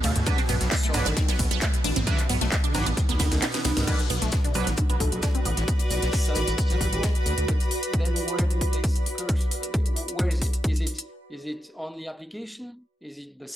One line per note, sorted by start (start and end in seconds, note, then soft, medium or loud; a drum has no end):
0.00 0.11 D2 loud
0.00 3.92 B2 medium
0.00 0.08 A3 medium
0.00 open hi-hat medium
0.00 ride medium
0.00 shaker medium
0.16 0.23 D2 medium
0.16 closed hi-hat medium
0.16 mid tom loud
0.26 0.38 F#3 medium
0.26 0.38 D4 medium
0.26 0.31 D4 medium
0.26 0.38 B4 loud
0.26 kick loud
0.26 closed hi-hat medium
0.26 shaker medium
0.38 0.41 C4 medium
0.38 snare soft
0.38 closed hi-hat medium
0.49 0.57 B1 loud
0.49 0.54 B3 medium
0.49 snare soft
0.49 mid tom medium
0.49 open hi-hat loud
0.49 ride medium
0.49 shaker medium
0.61 0.68 B1 medium
0.61 snare medium
0.61 closed hi-hat medium
0.71 0.74 B3 loud
0.71 kick loud
0.71 snare loud
0.71 clap loud
0.71 closed hi-hat medium
0.71 shaker loud
0.83 0.87 A3 medium
0.83 closed hi-hat medium
0.93 1.02 B1 loud
0.93 1.05 F#3 medium
0.93 1.05 D4 medium
0.93 1.05 B4 medium
0.93 snare loud
0.93 mid tom medium
0.93 open hi-hat medium
0.93 ride medium
0.93 shaker medium
1.05 1.13 A1 medium
1.05 1.10 D4 medium
1.05 snare loud
1.05 closed hi-hat medium
1.05 shaker medium
1.17 1.19 C4 medium
1.17 kick loud
1.17 snare loud
1.17 closed hi-hat medium
1.17 shaker medium
1.28 1.35 B1 medium
1.28 1.33 B3 medium
1.28 snare loud
1.28 closed hi-hat medium
1.28 shaker medium
1.39 1.47 B1 loud
1.39 kick medium
1.39 open hi-hat loud
1.39 ride medium
1.39 shaker medium
1.51 1.58 B1 medium
1.51 1.54 B3 loud
1.51 closed hi-hat medium
1.61 1.66 A3 medium
1.61 kick loud
1.61 snare loud
1.61 clap loud
1.61 closed hi-hat medium
1.61 shaker medium
1.74 closed hi-hat medium
1.84 1.92 A1 loud
1.84 1.89 D4 medium
1.84 open hi-hat medium
1.84 ride medium
1.84 shaker medium
1.95 2.03 A1 medium
1.95 1.99 C4 medium
1.95 snare soft
1.95 closed hi-hat medium
1.95 mid tom loud
2.07 2.18 F#3 loud
2.07 2.11 B3 medium
2.07 2.18 D4 medium
2.07 2.18 B4 loud
2.07 kick loud
2.07 closed hi-hat medium
2.07 shaker medium
2.18 clap soft
2.18 closed hi-hat soft
2.18 closed hi-hat medium
2.29 2.37 B1 loud
2.29 2.32 B3 loud
2.29 snare soft
2.29 mid tom medium
2.29 open hi-hat loud
2.29 ride medium
2.29 shaker medium
2.41 2.48 B1 medium
2.41 2.45 A3 medium
2.41 snare medium
2.41 closed hi-hat medium
2.52 kick loud
2.52 snare loud
2.52 clap loud
2.52 closed hi-hat medium
2.52 shaker loud
2.64 2.68 D4 medium
2.64 closed hi-hat medium
2.74 2.82 A1 loud
2.74 2.86 F#3 medium
2.74 2.77 C4 medium
2.74 2.86 D4 medium
2.74 2.86 B4 medium
2.74 snare medium
2.74 mid tom medium
2.74 open hi-hat medium
2.74 ride medium
2.74 shaker medium
2.86 2.93 A1 medium
2.86 2.91 B3 medium
2.86 closed hi-hat medium
2.97 kick loud
2.97 closed hi-hat medium
2.97 shaker medium
3.09 3.16 D2 medium
3.09 3.11 B3 loud
3.09 snare soft
3.09 closed hi-hat medium
3.19 3.27 D2 loud
3.19 3.27 B3 medium
3.19 kick medium
3.19 snare medium
3.19 open hi-hat loud
3.19 ride medium
3.19 shaker medium
3.32 3.38 D2 medium
3.32 snare medium
3.32 closed hi-hat medium
3.42 3.47 B3 loud
3.42 snare soft
3.42 snare medium
3.42 clap loud
3.42 closed hi-hat medium
3.42 shaker medium
3.54 3.58 B3 medium
3.54 snare medium
3.54 snare soft
3.54 closed hi-hat medium
3.65 3.72 C2 loud
3.65 3.72 B3 medium
3.65 snare loud
3.65 open hi-hat medium
3.65 ride medium
3.65 shaker medium
3.77 3.84 C2 medium
3.77 snare medium
3.77 closed hi-hat medium
3.77 mid tom medium
3.87 3.99 F#3 loud
3.87 3.92 B3 medium
3.87 3.99 D4 medium
3.87 9.29 F#4 medium
3.87 3.99 B4 loud
3.87 kick loud
3.87 closed hi-hat medium
3.87 crash medium
3.87 shaker medium
3.99 snare soft
3.99 closed hi-hat medium
4.09 4.18 B1 loud
4.09 4.13 B3 loud
4.09 snare soft
4.09 open hi-hat loud
4.09 shaker medium
4.17 9.29 B4 medium
4.21 4.29 B1 medium
4.21 4.26 A3 medium
4.21 snare medium
4.21 closed hi-hat medium
4.32 kick loud
4.32 snare loud
4.32 closed hi-hat medium
4.32 shaker loud
4.41 4.48 D4 medium
4.41 9.29 B5 medium
4.41 closed hi-hat medium
4.46 9.29 D5 medium
4.54 4.63 B1 loud
4.54 4.66 F#3 medium
4.54 4.58 C4 medium
4.54 4.66 D4 medium
4.54 4.66 B4 medium
4.54 open hi-hat medium
4.54 shaker medium
4.67 4.74 A1 medium
4.67 4.71 B3 medium
4.67 snare medium
4.67 closed hi-hat medium
4.77 kick loud
4.77 closed hi-hat medium
4.77 shaker medium
4.90 4.96 B1 medium
4.90 4.92 B3 loud
4.90 closed hi-hat medium
5.00 5.08 B1 medium
5.00 5.05 A3 medium
5.00 kick medium
5.00 open hi-hat loud
5.00 shaker medium
5.12 5.19 B1 medium
5.12 closed hi-hat medium
5.22 5.27 D4 medium
5.22 kick loud
5.22 snare loud
5.22 closed hi-hat medium
5.22 shaker medium
5.35 5.37 C4 medium
5.35 closed hi-hat medium
5.45 5.53 A1 medium
5.45 5.50 B3 medium
5.45 open hi-hat medium
5.45 shaker medium
5.57 5.64 A1 medium
5.57 snare soft
5.57 closed hi-hat medium
5.68 kick loud
5.68 closed hi-hat medium
5.68 shaker medium
5.79 closed hi-hat soft
5.79 closed hi-hat medium
5.90 5.98 B1 loud
5.90 snare soft
5.90 open hi-hat loud
5.90 shaker medium
6.02 6.09 B1 medium
6.02 snare medium
6.02 closed hi-hat medium
6.13 kick loud
6.13 snare loud
6.13 closed hi-hat medium
6.13 shaker medium
6.25 closed hi-hat medium
6.35 6.43 A1 medium
6.35 snare medium
6.35 open hi-hat medium
6.35 shaker medium
6.47 6.54 A1 medium
6.47 closed hi-hat medium
6.58 kick loud
6.58 closed hi-hat medium
6.58 shaker medium
6.70 6.77 A1 medium
6.70 snare soft
6.70 closed hi-hat medium
6.81 6.88 A1 loud
6.81 kick medium
6.81 open hi-hat loud
6.81 shaker medium
6.92 6.99 A1 medium
6.92 closed hi-hat medium
7.03 kick loud
7.03 snare loud
7.03 closed hi-hat medium
7.03 shaker medium
7.15 closed hi-hat medium
7.26 7.33 D2 medium
7.26 open hi-hat medium
7.26 shaker medium
7.38 7.44 D2 medium
7.38 closed hi-hat medium
7.48 kick loud
7.48 closed hi-hat medium
7.60 closed hi-hat medium
7.71 open hi-hat loud
7.83 closed hi-hat medium
7.93 kick loud
7.93 closed hi-hat medium
8.05 closed hi-hat medium
8.16 open hi-hat loud
8.28 closed hi-hat medium
8.39 kick loud
8.39 closed hi-hat medium
8.50 closed hi-hat medium
8.61 kick medium
8.61 open hi-hat loud
8.73 closed hi-hat medium
8.84 kick loud
8.84 closed hi-hat medium
8.96 closed hi-hat medium
9.06 open hi-hat medium
9.18 closed hi-hat medium
9.29 kick loud
9.29 closed hi-hat medium
9.41 closed hi-hat soft
9.51 open hi-hat loud
9.63 closed hi-hat soft
9.74 kick loud
9.74 closed hi-hat medium
9.86 closed hi-hat medium
9.96 open hi-hat medium
10.08 closed hi-hat soft
10.19 kick loud
10.19 closed hi-hat medium
10.31 closed hi-hat soft
10.42 kick medium
10.42 open hi-hat loud
10.53 closed hi-hat soft
10.64 kick loud
10.64 closed hi-hat medium
10.76 closed hi-hat soft
10.87 open hi-hat loud
10.98 closed hi-hat soft